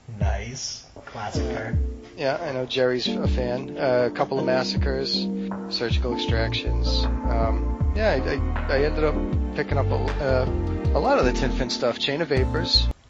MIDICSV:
0, 0, Header, 1, 7, 480
1, 0, Start_track
1, 0, Key_signature, -2, "major"
1, 0, Tempo, 759494
1, 135, Time_signature, 4, 2, 24, 8
1, 8161, End_track
2, 0, Start_track
2, 0, Title_t, "String section"
2, 0, Program_c, 0, 48
2, 3976, Note_on_c, 0, 58, 70
2, 3976, Note_on_c, 0, 74, 67
2, 3976, Note_on_c, 0, 81, 64
2, 3976, Note_on_c, 0, 84, 81
2, 4926, Note_off_c, 0, 74, 0
2, 4926, Note_off_c, 0, 81, 0
2, 4935, Note_on_c, 0, 78, 65
2, 4937, Note_on_c, 0, 75, 66
2, 5876, Note_off_c, 0, 58, 0
2, 5877, Note_off_c, 0, 84, 0
2, 5886, Note_off_c, 0, 78, 0
2, 5887, Note_off_c, 0, 75, 0
2, 5901, Note_on_c, 0, 79, 64
2, 5902, Note_on_c, 0, 69, 71
2, 5903, Note_on_c, 0, 77, 64
2, 6611, Note_off_c, 0, 79, 0
2, 6612, Note_off_c, 0, 69, 0
2, 6612, Note_off_c, 0, 77, 0
2, 6620, Note_on_c, 0, 67, 69
2, 6620, Note_on_c, 0, 77, 66
2, 6621, Note_on_c, 0, 75, 66
2, 7331, Note_off_c, 0, 67, 0
2, 7331, Note_off_c, 0, 75, 0
2, 7331, Note_off_c, 0, 77, 0
2, 7818, Note_on_c, 0, 74, 66
2, 7819, Note_on_c, 0, 58, 72
2, 7819, Note_on_c, 0, 81, 66
2, 7820, Note_on_c, 0, 84, 82
2, 8161, Note_off_c, 0, 58, 0
2, 8161, Note_off_c, 0, 74, 0
2, 8161, Note_off_c, 0, 81, 0
2, 8161, Note_off_c, 0, 84, 0
2, 8161, End_track
3, 0, Start_track
3, 0, Title_t, "Clean electric guitar"
3, 0, Program_c, 1, 27
3, 4335, Note_on_c, 1, 60, 107
3, 4339, Note_on_c, 1, 62, 102
3, 4343, Note_on_c, 1, 69, 102
3, 4453, Note_off_c, 1, 60, 0
3, 4455, Note_off_c, 1, 62, 0
3, 4456, Note_off_c, 1, 69, 0
3, 4575, Note_on_c, 1, 60, 76
3, 4578, Note_on_c, 1, 62, 74
3, 4581, Note_on_c, 1, 69, 85
3, 4755, Note_off_c, 1, 60, 0
3, 4757, Note_off_c, 1, 62, 0
3, 4758, Note_off_c, 1, 69, 0
3, 5169, Note_on_c, 1, 60, 98
3, 5172, Note_on_c, 1, 63, 95
3, 5175, Note_on_c, 1, 66, 119
3, 5355, Note_off_c, 1, 60, 0
3, 5356, Note_off_c, 1, 63, 0
3, 5358, Note_off_c, 1, 66, 0
3, 5538, Note_on_c, 1, 60, 82
3, 5540, Note_on_c, 1, 63, 77
3, 5544, Note_on_c, 1, 66, 90
3, 5894, Note_off_c, 1, 60, 0
3, 5895, Note_off_c, 1, 63, 0
3, 5897, Note_off_c, 1, 66, 0
3, 6258, Note_on_c, 1, 58, 110
3, 6261, Note_on_c, 1, 65, 101
3, 6266, Note_on_c, 1, 69, 101
3, 6374, Note_off_c, 1, 58, 0
3, 6376, Note_off_c, 1, 65, 0
3, 6377, Note_off_c, 1, 69, 0
3, 6496, Note_on_c, 1, 58, 84
3, 6501, Note_on_c, 1, 65, 74
3, 6504, Note_on_c, 1, 69, 90
3, 6604, Note_off_c, 1, 58, 0
3, 6611, Note_on_c, 1, 58, 90
3, 6612, Note_off_c, 1, 65, 0
3, 6614, Note_on_c, 1, 63, 78
3, 6616, Note_off_c, 1, 69, 0
3, 6618, Note_on_c, 1, 67, 92
3, 7001, Note_off_c, 1, 58, 0
3, 7003, Note_off_c, 1, 63, 0
3, 7005, Note_off_c, 1, 67, 0
3, 7093, Note_on_c, 1, 58, 109
3, 7096, Note_on_c, 1, 63, 99
3, 7099, Note_on_c, 1, 69, 115
3, 7276, Note_off_c, 1, 58, 0
3, 7278, Note_off_c, 1, 63, 0
3, 7280, Note_off_c, 1, 69, 0
3, 7809, Note_on_c, 1, 60, 105
3, 7813, Note_on_c, 1, 62, 101
3, 7817, Note_on_c, 1, 69, 117
3, 7995, Note_off_c, 1, 60, 0
3, 7997, Note_off_c, 1, 62, 0
3, 7998, Note_off_c, 1, 69, 0
3, 8161, End_track
4, 0, Start_track
4, 0, Title_t, "FM electric piano"
4, 0, Program_c, 2, 5
4, 850, Note_on_c, 2, 58, 77
4, 852, Note_on_c, 2, 60, 73
4, 856, Note_on_c, 2, 62, 70
4, 858, Note_on_c, 2, 65, 72
4, 862, Note_on_c, 2, 69, 87
4, 975, Note_off_c, 2, 58, 0
4, 976, Note_off_c, 2, 60, 0
4, 978, Note_off_c, 2, 62, 0
4, 979, Note_off_c, 2, 65, 0
4, 981, Note_off_c, 2, 69, 0
4, 1930, Note_on_c, 2, 55, 86
4, 1935, Note_on_c, 2, 58, 75
4, 1939, Note_on_c, 2, 62, 77
4, 1944, Note_on_c, 2, 65, 74
4, 1948, Note_on_c, 2, 69, 94
4, 2742, Note_off_c, 2, 55, 0
4, 2745, Note_off_c, 2, 58, 0
4, 2747, Note_off_c, 2, 62, 0
4, 2749, Note_off_c, 2, 65, 0
4, 2752, Note_off_c, 2, 69, 0
4, 2765, Note_on_c, 2, 55, 92
4, 2770, Note_on_c, 2, 60, 80
4, 2772, Note_on_c, 2, 63, 79
4, 2774, Note_on_c, 2, 65, 81
4, 2776, Note_on_c, 2, 70, 97
4, 3223, Note_off_c, 2, 55, 0
4, 3225, Note_off_c, 2, 60, 0
4, 3226, Note_off_c, 2, 63, 0
4, 3227, Note_off_c, 2, 65, 0
4, 3228, Note_off_c, 2, 70, 0
4, 3242, Note_on_c, 2, 55, 71
4, 3247, Note_on_c, 2, 60, 66
4, 3251, Note_on_c, 2, 63, 65
4, 3255, Note_on_c, 2, 65, 66
4, 3262, Note_on_c, 2, 70, 81
4, 3823, Note_off_c, 2, 55, 0
4, 3826, Note_off_c, 2, 60, 0
4, 3828, Note_off_c, 2, 63, 0
4, 3830, Note_off_c, 2, 65, 0
4, 3833, Note_off_c, 2, 70, 0
4, 3847, Note_on_c, 2, 58, 95
4, 3852, Note_on_c, 2, 60, 86
4, 3856, Note_on_c, 2, 62, 89
4, 3861, Note_on_c, 2, 65, 87
4, 3866, Note_on_c, 2, 69, 106
4, 4661, Note_off_c, 2, 58, 0
4, 4664, Note_off_c, 2, 60, 0
4, 4666, Note_off_c, 2, 62, 0
4, 4668, Note_off_c, 2, 65, 0
4, 4671, Note_off_c, 2, 69, 0
4, 4689, Note_on_c, 2, 58, 80
4, 4691, Note_on_c, 2, 60, 69
4, 4694, Note_on_c, 2, 62, 73
4, 4697, Note_on_c, 2, 65, 73
4, 4699, Note_on_c, 2, 69, 88
4, 4815, Note_off_c, 2, 58, 0
4, 4815, Note_off_c, 2, 60, 0
4, 4817, Note_off_c, 2, 62, 0
4, 4818, Note_off_c, 2, 65, 0
4, 4819, Note_off_c, 2, 69, 0
4, 5770, Note_on_c, 2, 55, 87
4, 5775, Note_on_c, 2, 58, 81
4, 5780, Note_on_c, 2, 62, 80
4, 5785, Note_on_c, 2, 65, 81
4, 5789, Note_on_c, 2, 69, 93
4, 6583, Note_off_c, 2, 55, 0
4, 6585, Note_off_c, 2, 58, 0
4, 6588, Note_off_c, 2, 62, 0
4, 6590, Note_off_c, 2, 65, 0
4, 6592, Note_off_c, 2, 69, 0
4, 6610, Note_on_c, 2, 55, 92
4, 6613, Note_on_c, 2, 60, 82
4, 6615, Note_on_c, 2, 63, 83
4, 6618, Note_on_c, 2, 65, 86
4, 6620, Note_on_c, 2, 70, 102
4, 7065, Note_off_c, 2, 55, 0
4, 7066, Note_off_c, 2, 60, 0
4, 7068, Note_off_c, 2, 63, 0
4, 7069, Note_off_c, 2, 65, 0
4, 7070, Note_off_c, 2, 70, 0
4, 7088, Note_on_c, 2, 55, 72
4, 7092, Note_on_c, 2, 60, 69
4, 7097, Note_on_c, 2, 63, 68
4, 7102, Note_on_c, 2, 65, 71
4, 7106, Note_on_c, 2, 58, 84
4, 7332, Note_off_c, 2, 55, 0
4, 7334, Note_off_c, 2, 60, 0
4, 7336, Note_off_c, 2, 63, 0
4, 7339, Note_off_c, 2, 65, 0
4, 7341, Note_off_c, 2, 58, 0
4, 8161, End_track
5, 0, Start_track
5, 0, Title_t, "Analog synth bass"
5, 0, Program_c, 3, 38
5, 3972, Note_on_c, 3, 34, 97
5, 4146, Note_off_c, 3, 34, 0
5, 4211, Note_on_c, 3, 34, 94
5, 4520, Note_off_c, 3, 34, 0
5, 4577, Note_on_c, 3, 34, 85
5, 4880, Note_off_c, 3, 34, 0
5, 4933, Note_on_c, 3, 27, 93
5, 5240, Note_off_c, 3, 27, 0
5, 5297, Note_on_c, 3, 27, 85
5, 5840, Note_off_c, 3, 27, 0
5, 6134, Note_on_c, 3, 31, 96
5, 6441, Note_off_c, 3, 31, 0
5, 6500, Note_on_c, 3, 29, 84
5, 6801, Note_off_c, 3, 29, 0
5, 7094, Note_on_c, 3, 29, 94
5, 7335, Note_off_c, 3, 29, 0
5, 7814, Note_on_c, 3, 34, 98
5, 7987, Note_off_c, 3, 34, 0
5, 8055, Note_on_c, 3, 34, 100
5, 8161, Note_off_c, 3, 34, 0
5, 8161, End_track
6, 0, Start_track
6, 0, Title_t, "Muted clean electric guitar strokes"
6, 4929, Note_on_c, 9, 29, 30
6, 4992, Note_off_c, 9, 29, 0
6, 8161, End_track
7, 0, Start_track
7, 0, Title_t, "Drums"
7, 134, Note_on_c, 9, 36, 105
7, 135, Note_on_c, 9, 42, 88
7, 197, Note_off_c, 9, 36, 0
7, 198, Note_off_c, 9, 42, 0
7, 260, Note_on_c, 9, 42, 39
7, 323, Note_off_c, 9, 42, 0
7, 374, Note_on_c, 9, 42, 66
7, 437, Note_off_c, 9, 42, 0
7, 500, Note_on_c, 9, 42, 39
7, 563, Note_off_c, 9, 42, 0
7, 615, Note_on_c, 9, 39, 103
7, 615, Note_on_c, 9, 42, 85
7, 678, Note_off_c, 9, 39, 0
7, 678, Note_off_c, 9, 42, 0
7, 740, Note_on_c, 9, 42, 37
7, 803, Note_off_c, 9, 42, 0
7, 854, Note_on_c, 9, 36, 55
7, 856, Note_on_c, 9, 42, 60
7, 917, Note_off_c, 9, 36, 0
7, 919, Note_off_c, 9, 42, 0
7, 981, Note_on_c, 9, 42, 36
7, 1044, Note_off_c, 9, 42, 0
7, 1093, Note_on_c, 9, 36, 103
7, 1095, Note_on_c, 9, 42, 86
7, 1157, Note_off_c, 9, 36, 0
7, 1158, Note_off_c, 9, 42, 0
7, 1222, Note_on_c, 9, 42, 36
7, 1285, Note_off_c, 9, 42, 0
7, 1460, Note_on_c, 9, 42, 36
7, 1523, Note_off_c, 9, 42, 0
7, 1573, Note_on_c, 9, 39, 112
7, 1573, Note_on_c, 9, 42, 87
7, 1637, Note_off_c, 9, 39, 0
7, 1637, Note_off_c, 9, 42, 0
7, 1699, Note_on_c, 9, 42, 37
7, 1762, Note_off_c, 9, 42, 0
7, 1813, Note_on_c, 9, 42, 63
7, 1877, Note_off_c, 9, 42, 0
7, 1938, Note_on_c, 9, 42, 38
7, 2001, Note_off_c, 9, 42, 0
7, 2052, Note_on_c, 9, 42, 87
7, 2053, Note_on_c, 9, 36, 114
7, 2115, Note_off_c, 9, 42, 0
7, 2116, Note_off_c, 9, 36, 0
7, 2176, Note_on_c, 9, 42, 40
7, 2239, Note_off_c, 9, 42, 0
7, 2292, Note_on_c, 9, 42, 66
7, 2355, Note_off_c, 9, 42, 0
7, 2415, Note_on_c, 9, 42, 39
7, 2478, Note_off_c, 9, 42, 0
7, 2531, Note_on_c, 9, 39, 113
7, 2531, Note_on_c, 9, 42, 87
7, 2595, Note_off_c, 9, 39, 0
7, 2595, Note_off_c, 9, 42, 0
7, 2657, Note_on_c, 9, 42, 39
7, 2720, Note_off_c, 9, 42, 0
7, 2771, Note_on_c, 9, 42, 62
7, 2834, Note_off_c, 9, 42, 0
7, 2897, Note_on_c, 9, 42, 36
7, 2960, Note_off_c, 9, 42, 0
7, 3012, Note_on_c, 9, 36, 107
7, 3013, Note_on_c, 9, 42, 90
7, 3075, Note_off_c, 9, 36, 0
7, 3076, Note_off_c, 9, 42, 0
7, 3137, Note_on_c, 9, 42, 39
7, 3200, Note_off_c, 9, 42, 0
7, 3378, Note_on_c, 9, 42, 36
7, 3441, Note_off_c, 9, 42, 0
7, 3491, Note_on_c, 9, 39, 111
7, 3491, Note_on_c, 9, 42, 89
7, 3554, Note_off_c, 9, 39, 0
7, 3554, Note_off_c, 9, 42, 0
7, 3617, Note_on_c, 9, 42, 39
7, 3680, Note_off_c, 9, 42, 0
7, 3731, Note_on_c, 9, 42, 65
7, 3732, Note_on_c, 9, 36, 100
7, 3794, Note_off_c, 9, 42, 0
7, 3795, Note_off_c, 9, 36, 0
7, 3856, Note_on_c, 9, 42, 37
7, 3919, Note_off_c, 9, 42, 0
7, 3971, Note_on_c, 9, 42, 86
7, 3972, Note_on_c, 9, 36, 117
7, 4034, Note_off_c, 9, 42, 0
7, 4036, Note_off_c, 9, 36, 0
7, 4095, Note_on_c, 9, 42, 38
7, 4158, Note_off_c, 9, 42, 0
7, 4212, Note_on_c, 9, 42, 66
7, 4275, Note_off_c, 9, 42, 0
7, 4338, Note_on_c, 9, 42, 39
7, 4401, Note_off_c, 9, 42, 0
7, 4454, Note_on_c, 9, 39, 119
7, 4454, Note_on_c, 9, 42, 88
7, 4517, Note_off_c, 9, 39, 0
7, 4517, Note_off_c, 9, 42, 0
7, 4579, Note_on_c, 9, 42, 37
7, 4642, Note_off_c, 9, 42, 0
7, 4693, Note_on_c, 9, 36, 61
7, 4694, Note_on_c, 9, 42, 64
7, 4756, Note_off_c, 9, 36, 0
7, 4758, Note_off_c, 9, 42, 0
7, 4819, Note_on_c, 9, 42, 36
7, 4882, Note_off_c, 9, 42, 0
7, 4933, Note_on_c, 9, 36, 115
7, 4933, Note_on_c, 9, 42, 90
7, 4996, Note_off_c, 9, 36, 0
7, 4996, Note_off_c, 9, 42, 0
7, 5060, Note_on_c, 9, 42, 38
7, 5123, Note_off_c, 9, 42, 0
7, 5300, Note_on_c, 9, 42, 36
7, 5363, Note_off_c, 9, 42, 0
7, 5415, Note_on_c, 9, 39, 114
7, 5415, Note_on_c, 9, 42, 89
7, 5478, Note_off_c, 9, 39, 0
7, 5478, Note_off_c, 9, 42, 0
7, 5540, Note_on_c, 9, 42, 36
7, 5604, Note_off_c, 9, 42, 0
7, 5656, Note_on_c, 9, 42, 63
7, 5719, Note_off_c, 9, 42, 0
7, 5780, Note_on_c, 9, 42, 36
7, 5843, Note_off_c, 9, 42, 0
7, 5894, Note_on_c, 9, 36, 120
7, 5895, Note_on_c, 9, 42, 82
7, 5957, Note_off_c, 9, 36, 0
7, 5958, Note_off_c, 9, 42, 0
7, 6022, Note_on_c, 9, 42, 37
7, 6085, Note_off_c, 9, 42, 0
7, 6138, Note_on_c, 9, 42, 62
7, 6201, Note_off_c, 9, 42, 0
7, 6263, Note_on_c, 9, 42, 36
7, 6326, Note_off_c, 9, 42, 0
7, 6376, Note_on_c, 9, 39, 119
7, 6376, Note_on_c, 9, 42, 84
7, 6439, Note_off_c, 9, 39, 0
7, 6439, Note_off_c, 9, 42, 0
7, 6503, Note_on_c, 9, 42, 36
7, 6566, Note_off_c, 9, 42, 0
7, 6615, Note_on_c, 9, 36, 61
7, 6617, Note_on_c, 9, 42, 61
7, 6678, Note_off_c, 9, 36, 0
7, 6681, Note_off_c, 9, 42, 0
7, 6743, Note_on_c, 9, 42, 35
7, 6806, Note_off_c, 9, 42, 0
7, 6855, Note_on_c, 9, 36, 112
7, 6857, Note_on_c, 9, 42, 83
7, 6918, Note_off_c, 9, 36, 0
7, 6920, Note_off_c, 9, 42, 0
7, 6983, Note_on_c, 9, 42, 39
7, 7046, Note_off_c, 9, 42, 0
7, 7224, Note_on_c, 9, 42, 34
7, 7287, Note_off_c, 9, 42, 0
7, 7815, Note_on_c, 9, 36, 116
7, 7818, Note_on_c, 9, 42, 93
7, 7818, Note_on_c, 9, 49, 90
7, 7879, Note_off_c, 9, 36, 0
7, 7881, Note_off_c, 9, 42, 0
7, 7881, Note_off_c, 9, 49, 0
7, 7943, Note_on_c, 9, 42, 40
7, 8006, Note_off_c, 9, 42, 0
7, 8056, Note_on_c, 9, 42, 69
7, 8120, Note_off_c, 9, 42, 0
7, 8161, End_track
0, 0, End_of_file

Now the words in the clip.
Nice. Classic Uh, card. Yeah, I know Jerry's a fan. Uh, a couple of massacres, surgical extractions. Um, yeah, I, I, I ended up picking up a, uh, a lot of the Tin Fin stuff. Chain of Vapors,